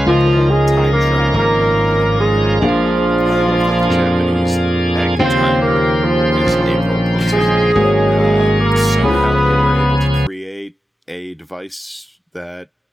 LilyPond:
<<
  \new Staff \with { instrumentName = "Grand piano" } { \time 6/8 \key des \major \tempo 4. = 47 <des' f' bes' ees''>2. | <d' aes' bes' f''>2. | <des c'' f'' g''>2. | <bes ges' aes' c'' des''>4. <ces' fes' f' aes' des''>4. | }
  \new Staff \with { instrumentName = "Grand piano" } { \clef bass \time 6/8 \key des \major des4. r4. | bes,4. r4. | ees4. r4. | aes,4. des4. | }
  \new Staff \with { instrumentName = "Horn section" } { \time 6/8 \key des \major << { f'8 aes'8 bes'8 bes'4 aes'8 | f'2~ f'8 r8 | c''8 bes'8 f'4 r8 aes'8~ | aes'8 aes'8 bes'8 ces''4 r8 | } \\ { <aes bes>4. <ees' f'>4. | <aes d'>2~ <aes d'>8 r8 | <f' g'>4 <bes des'>4. <des' ees'>8~ | <des' ees'>4 r8 <f' aes'>4. | } >> }
  \new Staff \with { instrumentName = "Tonewheel organ" } { \time 6/8 \key des \major <f des' ees' aes' bes'>2. | <f bes d' ges' aes'>2. | <des f c'' g''>2. | <ges bes des' aes'>4. <f ces' des' aes'>4. | }
  \new Staff \with { instrumentName = "Tenor saxophone" } { \clef bass \time 6/8 \key des \major f8 aes8 bes8 bes4 aes8 | f2~ f8 r8 | c'8 bes8 f4 r8 aes8~ | aes8 aes8 bes8 ces'4 r8 | }
  \new Staff \with { instrumentName = "Slap bass" } { \clef bass \time 6/8 \key des \major des,4. aes,,4. | bes,,4. f,4. | ees,4. bes,,4. | aes,,4. des,4. | }
>>